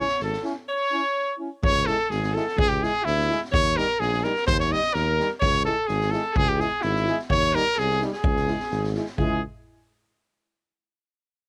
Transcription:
Already playing: C#5
0.08 snare
0.20 G#1 A4, snare
0.24 A4
0.33 snare
0.44 C#4 E4, snare
0.68 C#5
0.92 C#4 E4
1.39 C#4 E4
1.63 C#2 C#5, kick
1.85 G#3 E4 A4, snare
2.10 G#1 G#4, snare
2.23 snare
2.33 G#3 E4 A4, snare
2.48 snare
2.57 C#2 G#4, kick
2.69 G4
2.80 G#3 E4 G#4, snare
3.02 D2 E4
3.07 snare
3.20 snare
3.28 G#3 E4, snare
3.45 snare
3.51 D#2 C#5, kick
3.76 G3 D#4 A#4, snare
4.00 A#1 G#4, snare
4.13 snare
4.23 G3 D#4 A#4, snare
4.36 snare
4.47 D#2 C5, kick
4.60 C#5, snare
4.69 G3 D#4 D#5
4.74 snare
4.84 snare
4.94 D#2 A#4, snare
5.17 G3 D#4, snare
5.40 C#2 C#5, kick
5.65 G#3 E4 A4
5.87 G#1 G#4, snare
6.01 snare
6.10 G#3 E4 A4, snare
6.33 G#4, kick
6.37 C#2 G#4
6.44 G4
6.49 G4
6.55 E4 G#4
6.60 G#3 G#4, snare
6.81 G#1 E4, snare
6.96 snare
7.06 G#3 E4, snare
7.19 snare
7.30 D#2 C#5, kick
7.52 G3 D#4 A#4, snare
7.75 C2 G#4, snare
7.90 snare
8.01 G3 D#4, snare
8.13 G#4, snare
8.24 C#2, kick
8.36 snare
8.47 G#3 E4, snare
8.60 snare
8.71 G#1, snare
8.83 snare
8.94 G#3 E4, snare
9.06 snare
9.18 C#2 G#3 E4 G#4, kick

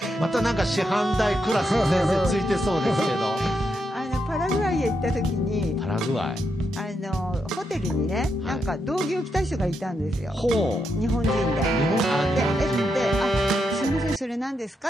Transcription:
Already playing: C3 G3 A3 B4
0.02 E4, cross-stick
0.37 A1, closed hi-hat
0.60 A2, kick
0.74 F#4, closed hi-hat
1.13 A1, kick, closed hi-hat
1.34 kick
1.49 G4, cross-stick, closed hi-hat
1.75 B1
1.86 closed hi-hat
1.90 G1
2.09 cross-stick, closed hi-hat
2.20 C3 A3
2.25 A1 B3 G4, kick, closed hi-hat
2.29 A4
2.50 cross-stick
2.62 kick, closed hi-hat
2.87 muted fingered electric bass stroke
2.99 cross-stick, closed hi-hat
3.37 A1, closed hi-hat
3.61 A2, kick
3.74 closed hi-hat
4.13 A1 C6, kick, closed hi-hat
4.35 B5
4.48 E3 B3 C4 F#5, cross-stick, closed hi-hat
4.52 D2 E4
4.72 D2 G5
4.85 F#5, closed hi-hat
4.90 F#1
5.09 kick, cross-stick, closed hi-hat
5.20 E3 A3
5.25 G1 B3, kick, closed hi-hat
5.29 G4
5.63 kick, closed hi-hat
5.88 muted fingered electric bass stroke
5.98 cross-stick, closed hi-hat
6.37 G1, closed hi-hat
6.60 G2, kick
6.73 closed hi-hat
7.13 G1, kick, closed hi-hat
7.34 kick
7.49 cross-stick, closed hi-hat
7.71 A1, closed hi-hat
7.83 D3 A3, closed hi-hat
7.89 D2 C4 G4
8.09 closed hi-hat
8.24 kick, closed hi-hat
8.62 kick, closed hi-hat
8.87 muted fingered electric bass stroke
8.98 cross-stick, closed hi-hat
9.36 D2, kick, closed hi-hat
9.60 D3, kick
9.73 closed hi-hat
9.99 G2
10.13 G1, kick, closed hi-hat
10.37 A1
10.48 E3 G#3 D4, cross-stick, closed hi-hat
10.52 E2 F4
10.71 closed hi-hat
10.85 closed hi-hat
10.89 G#1
11.09 kick, cross-stick, closed hi-hat
11.21 C3 A3, kick, crash
11.25 A1 C3 A4 B4 G5 A5 B5, muted conga
11.30 G5
11.62 E3 F#3 B3 D#4 A#4, kick, closed hi-hat, muted conga, high conga
11.77 G3 C4 E4 B4
11.97 snare, clap, closed hi-hat, muted conga
12.02 F#3, muted fingered electric bass stroke
12.24 E2
12.36 G3 C4 E4 B4, open hi-hat, muted conga, high conga, low conga
12.41 G3
12.60 kick
12.73 closed hi-hat, muted conga, high conga
12.78 G3
13.12 muted fingered electric bass stroke, kick, closed hi-hat, high conga
13.34 C2, kick, snare
13.48 snare, clap, closed hi-hat
13.70 closed hi-hat, high conga
13.84 D#3, closed hi-hat, muted conga, low conga
13.90 G1 E3
14.08 snare, closed hi-hat

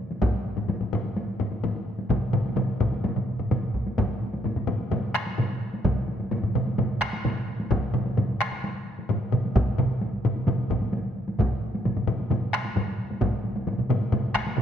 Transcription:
0.11 taiko high
0.22 taiko, taiko low-mid, taiko high
0.57 taiko low-mid, taiko high
0.68 taiko low-mid, taiko high
0.81 taiko low-mid
0.93 taiko low-mid
1.05 taiko high
1.17 taiko high
1.40 taiko low-mid
1.52 taiko high
1.64 taiko low-mid, taiko high
1.75 taiko high
1.99 taiko high
2.10 taiko, taiko low-mid, taiko mid, taiko high
2.33 taiko low-mid, taiko mid
2.46 taiko high
2.57 taiko low-mid, taiko mid, taiko high
2.81 taiko, taiko low-mid, taiko mid
2.92 taiko high
3.04 taiko low-mid, taiko mid, taiko high
3.16 taiko low-mid, taiko mid
3.39 taiko low-mid, taiko mid
3.51 taiko low-mid, taiko mid, taiko high
3.63 taiko high
3.74 taiko
3.86 taiko high
3.98 taiko, taiko low-mid, taiko mid, taiko high
4.22 taiko high
4.33 taiko high
4.44 taiko low-mid, taiko mid, taiko high
4.56 taiko low-mid, taiko mid
4.67 taiko low-mid, taiko mid
4.80 taiko high
4.91 taiko low-mid, taiko mid, taiko high
5.15 taiko rim
5.27 taiko high
5.38 taiko low-mid, taiko mid, taiko high
5.74 taiko high
5.85 taiko, taiko low-mid, taiko mid, taiko high
6.08 taiko high
6.20 taiko high
6.31 taiko low-mid, taiko mid, taiko high
6.43 taiko low-mid, taiko mid
6.55 taiko low-mid, taiko mid
6.67 taiko high
6.78 taiko low-mid, taiko mid, taiko high
7.01 taiko rim, taiko
7.13 taiko high
7.25 taiko low-mid, taiko mid, taiko high
7.60 taiko high
7.71 taiko, taiko low-mid, taiko mid, taiko high
7.94 taiko low-mid, taiko mid, taiko high
8.06 taiko high
8.17 taiko low-mid, taiko mid, taiko high
8.41 taiko rim
8.52 taiko high
8.64 taiko high
8.99 taiko high
9.09 taiko low-mid, taiko mid, taiko high
9.32 taiko low-mid, taiko mid
9.45 taiko high
9.55 taiko, taiko low-mid, taiko mid, taiko high
9.78 taiko low-mid, taiko mid, taiko high
10.01 taiko high
10.25 taiko low-mid, taiko mid
10.36 taiko high
10.47 taiko low-mid, taiko mid, taiko high
10.70 taiko, taiko low-mid, taiko mid
10.82 taiko high
10.93 taiko high
11.28 taiko high
11.39 taiko, taiko low-mid, taiko mid, taiko high
11.75 taiko high
11.85 taiko low-mid, taiko mid, taiko high
11.96 taiko low-mid, taiko mid
12.07 taiko low-mid, taiko mid
12.20 taiko high
12.30 taiko low-mid, taiko mid, taiko high
12.53 taiko rim
12.65 taiko high
12.76 taiko low-mid, taiko mid, taiko high
13.11 taiko high
13.21 taiko, taiko low-mid, taiko mid, taiko high
13.44 taiko high
13.56 taiko high
13.67 taiko low-mid, taiko mid, taiko high
13.79 taiko low-mid, taiko mid
13.89 taiko low-mid, taiko mid
14.01 taiko high
14.12 taiko low-mid, taiko mid, taiko high
14.35 taiko rim, taiko
14.47 taiko high
14.57 taiko low-mid, taiko mid, taiko high

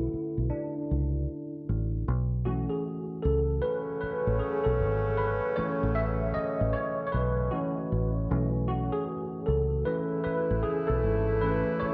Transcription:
Already playing: D3 A3 C#4 E4 F#4 A4
0.14 muted fingered electric bass stroke
0.38 B1
0.50 D4
0.91 C#2
1.69 A1
2.08 B1
2.45 E3 A3 C#4 F#4
2.69 G#4
3.22 C#2 A4
3.62 C#3 F#3 A3 C#4 B4
4.01 B4, muted fingered electric bass stroke
4.27 A1
4.39 G#4
4.64 B1 A4
4.81 G#1
5.17 B4
5.56 E3 A3 C#4 C#5, muted fingered electric bass stroke
5.83 A1
5.95 E5
6.34 D#5, muted fingered electric bass stroke
6.61 A1
6.73 C#5
7.07 C#5
7.12 B1 B4
7.51 E3 A3 C#4 F#4
7.92 A1
8.30 B1 E3 A3 C#4
8.68 F#4
8.92 G#4
9.46 C#2 A4
9.84 C#3 E3 A3 C#4 E4 B4
10.24 B4, muted fingered electric bass stroke
10.51 A1
10.63 G#4
10.87 B1 A4
11.04 G#1
11.41 E3 A3 C#4 B4
11.80 C#5, muted fingered electric bass stroke

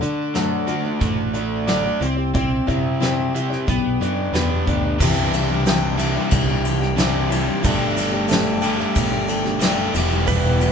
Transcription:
Already playing: D3
0.00 D3 A3 D4 F#4 D5, closed hi-hat
0.35 D3 F#3 A3 D4 F#4 D5, snare, closed hi-hat
0.67 A3 D4 F#4 D5, closed hi-hat
0.84 A3 D4 F#4 D5
1.00 A1 A3, kick, closed hi-hat
1.33 A3 D4 F#4 D5, closed hi-hat
1.67 D3 F#3 A3 D4 F#4 D5, snare, closed hi-hat
1.84 A3 D4 F#4 D5
2.00 C2 C4 E4 G4 D5, closed hi-hat
2.16 E4 G4 D5
2.33 C4 E4 G4 D5, kick, closed hi-hat
2.66 C3 C4 E4 G4 D5, kick, closed hi-hat
3.00 C4 E4 G4 D5, snare, closed hi-hat
3.33 C4 E4 G4 D5, closed hi-hat
3.50 E4 G4 D5, snare
3.66 B1 B3 D4 G4 D5, kick, closed hi-hat
4.00 F#2 B3 D4 G4 D5, closed hi-hat
4.32 E2 B3 D4 G4 B4 D5, snare, closed hi-hat
4.48 D4 G4 D5
4.66 D2 B3 D4 G4 D5, kick, closed hi-hat
4.84 D4 G4 D5
5.00 C2 C3 E3 G3 D4 E4 G4, kick, crash, shaker
5.33 E3 G3 D4 G4, ride, shaker
5.49 G3 D4 G4
5.65 C3 E3 G3 D4 G4, snare, ride, shaker
5.97 C3 E3 G3 E4 G4, ride, shaker
6.15 G3 D4 G4
6.31 C2, kick, ride, shaker
6.48 G3 D4 G4
6.64 E3 G3 D4 G4, ride, shaker
6.80 G3 D4 G4, snare
6.97 C3 E3 G3 D4 E4 G4, snare, ride, shaker
7.29 E3 G3 D4 G4, ride, shaker
7.47 G3 D4 G4
7.63 G1 G3 A3 D4 G4, kick, ride, shaker
7.96 G3 A3 D4 G4, ride, shaker
8.12 A3 D4 G4
8.28 G3 A3 D4 G4, snare, ride, shaker
8.62 G3 A3 D4 G4, ride, shaker
8.77 A3 D4 G4, snare
8.96 G1, kick, ride, shaker
9.11 A3 D4 G4
9.28 G3 A3 D4 G4, ride, shaker
9.44 A3 D4 G4, snare
9.61 G3 A3 D4 G4, snare, ride, shaker
9.93 E1 E2 B2 E3 G3 B3 E4 F#4, ride, shaker
9.97 G4
10.10 E3 G3 E4 F#4
10.26 E2 B2 E3 G3 E4 B4, kick, crash, shaker
10.59 E3 G3 E4 F#4, ride, shaker

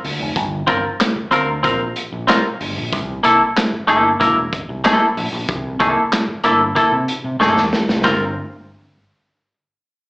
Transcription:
0.04 D2, open hi-hat
0.20 F1
0.36 G1, kick, closed hi-hat
0.67 G1 C4 F4 A#4, kick, closed hi-hat
1.00 snare, clap, closed hi-hat
1.16 muted fingered electric bass stroke
1.31 D2 C4 F4 A#4, closed hi-hat
1.63 A#1 C4 F4 A#4, kick, closed hi-hat
1.96 closed hi-hat
2.12 A#1
2.27 C4 F4 A#4, snare, clap, closed hi-hat
2.60 G1, open hi-hat
2.77 A#1
2.93 C2, kick, closed hi-hat
3.23 C2 A#3 E4 A4, closed hi-hat
3.57 snare, clap, closed hi-hat
3.73 muted fingered electric bass stroke
3.87 G1 A#3 E4 A4, closed hi-hat
4.20 E1 A#3 E4 A#4, kick, closed hi-hat
4.53 kick, closed hi-hat
4.69 C2
4.84 A#3 E4 A4, snare, clap, closed hi-hat
5.17 A#1, open hi-hat
5.32 A#1
5.49 C2, kick, closed hi-hat
5.80 C2 A#3 E4 A4, kick, closed hi-hat
6.12 snare, clap, closed hi-hat
6.28 muted fingered electric bass stroke
6.44 G1 A#3 E4 A4, closed hi-hat
6.75 A#3 E4 A4, kick, closed hi-hat
6.92 C3
7.08 closed hi-hat
7.24 C3
7.40 G2 A#3 E4 A4, snare
7.56 E2, snare
7.73 snare
7.88 C2, snare
8.04 G1 C4 F4 A#4, kick, snare

